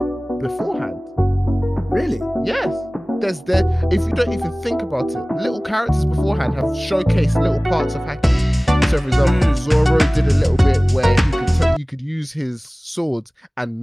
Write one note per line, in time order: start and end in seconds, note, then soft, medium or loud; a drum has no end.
0.00 1.14 B1 medium
0.00 0.18 B3 medium
0.00 0.18 D4 medium
0.00 0.13 D4 medium
0.00 0.18 F#4 medium
0.00 0.12 D5 medium
0.29 0.56 B3 medium
0.29 0.56 D4 medium
0.29 0.56 F#4 medium
0.45 0.57 F#4 medium
0.45 0.57 F#5 medium
0.59 1.01 E4 medium
0.59 1.01 E5 medium
0.59 snare medium
0.59 clap loud
0.74 1.00 B3 medium
0.74 1.00 D4 medium
0.74 1.00 F#4 medium
1.17 3.49 F#1 medium
1.17 1.35 A#3 medium
1.17 1.36 C#4 medium
1.17 1.36 F#4 medium
1.17 1.31 F#4 medium
1.17 1.30 F#5 medium
1.47 1.74 A#3 medium
1.47 1.74 C#4 medium
1.47 1.74 E4 medium
1.62 1.75 A#4 medium
1.62 1.74 A#5 medium
1.77 snare medium
1.77 clap loud
1.91 2.18 A#3 medium
1.91 2.18 C#4 medium
1.91 2.18 F#4 medium
1.91 2.04 F#4 medium
1.91 2.04 F#5 medium
2.21 2.33 E4 medium
2.21 2.33 E5 medium
2.35 2.53 A#3 medium
2.35 2.53 C#4 medium
2.35 2.53 F#4 medium
2.64 2.91 A#3 medium
2.64 2.91 C#4 medium
2.64 2.90 E4 medium
2.64 2.91 F#4 medium
2.64 2.89 E5 medium
2.95 snare medium
2.95 clap loud
3.09 3.35 A#3 medium
3.09 3.35 C#4 medium
3.09 3.36 F#4 loud
3.53 5.85 E1 medium
3.53 3.71 B3 medium
3.53 3.71 E4 medium
3.53 3.66 F#4 medium
3.53 3.71 G4 medium
3.53 3.65 F#5 loud
3.82 4.09 B3 medium
3.82 4.09 E4 medium
3.82 4.09 G4 medium
3.97 4.22 E4 medium
3.97 4.21 E5 medium
4.12 snare medium
4.12 clap loud
4.26 4.53 B3 medium
4.26 4.53 E4 medium
4.26 4.53 G4 medium
4.41 4.54 G4 medium
4.41 4.54 G5 medium
4.70 4.88 B3 medium
4.70 4.88 E4 medium
4.70 4.83 E4 medium
4.70 4.89 A4 medium
4.70 4.83 E5 medium
5.00 5.27 B3 medium
5.00 5.27 E4 medium
5.00 5.27 G4 medium
5.15 5.28 F#4 medium
5.15 5.27 F#5 medium
5.30 5.72 E4 medium
5.30 5.71 E5 medium
5.30 snare medium
5.30 clap loud
5.44 5.71 B3 medium
5.44 5.71 E4 medium
5.44 5.71 G4 medium
5.88 7.02 D2 medium
5.88 6.06 D4 medium
5.88 6.06 E4 medium
5.88 6.06 F#4 medium
5.88 6.01 F#4 medium
5.88 6.01 F#5 loud
6.18 6.44 D4 medium
6.18 6.44 E4 medium
6.18 6.44 F#4 medium
6.33 6.45 A4 medium
6.33 6.45 A5 medium
6.48 snare medium
6.48 clap loud
6.62 6.88 D4 medium
6.62 6.88 E4 medium
6.62 6.75 E4 medium
6.62 6.89 A4 medium
6.62 6.74 E5 medium
6.92 7.04 D4 medium
6.92 7.04 D5 medium
7.06 8.20 A1 medium
7.06 7.24 B3 medium
7.06 7.24 C#4 medium
7.06 7.24 A4 medium
7.35 7.62 B3 medium
7.35 7.62 C#4 medium
7.35 7.60 E4 medium
7.35 7.62 A4 medium
7.35 7.60 E5 medium
7.65 8.07 F#4 medium
7.65 8.07 F#5 medium
7.79 8.06 B3 medium
7.79 8.06 C#4 medium
7.79 8.06 A4 medium
8.23 8.59 B1 loud
8.23 8.50 F#3 medium
8.23 8.50 B3 medium
8.23 8.50 D4 medium
8.23 8.36 E4 medium
8.23 8.50 F#4 medium
8.23 8.36 E5 medium
8.23 kick loud
8.23 crash loud
8.23 shaker medium
8.39 closed hi-hat medium
8.39 shaker medium
8.53 open hi-hat medium
8.53 shaker medium
8.68 8.91 D2 loud
8.68 9.03 F#3 medium
8.68 9.03 B3 medium
8.68 9.03 D4 medium
8.68 8.93 D4 medium
8.68 9.03 F#4 medium
8.68 8.92 D5 medium
8.68 closed hi-hat medium
8.68 shaker medium
8.83 kick loud
8.83 snare loud
8.83 clap loud
8.83 shaker medium
8.97 closed hi-hat soft
8.97 shaker soft
9.12 9.35 B1 medium
9.12 9.25 F#4 medium
9.12 9.24 F#5 medium
9.12 open hi-hat medium
9.12 shaker medium
9.27 9.97 F#3 medium
9.27 9.97 B3 medium
9.27 9.97 D4 medium
9.27 9.97 E4 medium
9.27 closed hi-hat medium
9.27 shaker medium
9.41 9.54 D4 medium
9.41 9.54 D5 medium
9.41 kick loud
9.41 shaker medium
9.56 closed hi-hat medium
9.56 shaker medium
9.71 9.94 B1 loud
9.71 clap medium
9.71 open hi-hat medium
9.71 shaker medium
9.86 9.98 F#4 medium
9.86 9.98 F#5 medium
9.86 closed hi-hat medium
9.86 shaker medium
10.00 10.42 E4 medium
10.00 10.42 E5 medium
10.00 kick loud
10.00 snare loud
10.00 clap loud
10.00 shaker medium
10.15 10.27 B1 medium
10.15 closed hi-hat medium
10.15 shaker medium
10.30 10.41 F#1 loud
10.30 open hi-hat loud
10.30 shaker medium
10.45 10.56 E1 loud
10.45 closed hi-hat medium
10.45 shaker medium
10.59 10.94 F#1 loud
10.59 10.85 F#3 medium
10.59 10.86 A#3 medium
10.59 10.86 C#4 medium
10.59 10.86 F#4 medium
10.59 10.72 F#4 medium
10.59 10.71 F#5 loud
10.59 kick loud
10.59 shaker medium
10.74 closed hi-hat medium
10.74 shaker medium
10.89 open hi-hat medium
10.89 shaker medium
11.03 11.27 F#1 medium
11.03 11.21 F#3 medium
11.03 11.21 A#3 medium
11.03 11.21 C#4 medium
11.03 11.21 F#4 medium
11.03 11.16 A#4 medium
11.03 11.15 A#5 medium
11.03 closed hi-hat medium
11.03 shaker medium
11.18 kick loud
11.18 snare loud
11.18 clap loud
11.18 shaker medium
11.33 11.77 F#3 medium
11.33 11.77 A#3 medium
11.33 11.77 C#4 medium
11.33 11.77 F#4 medium
11.33 11.45 F#4 medium
11.33 11.45 F#5 medium
11.33 closed hi-hat medium
11.33 shaker medium
11.48 11.71 E1 medium
11.48 open hi-hat medium
11.48 shaker medium
11.62 11.75 E4 medium
11.62 11.74 E5 medium
11.62 closed hi-hat medium
11.62 shaker medium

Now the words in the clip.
beforehand. Really? Yes. There's there if you don't even think about it, little characters beforehand have showcased little parts of Haki. So for example, Mm. Zoro did a little bit where he could t- you could use his sword and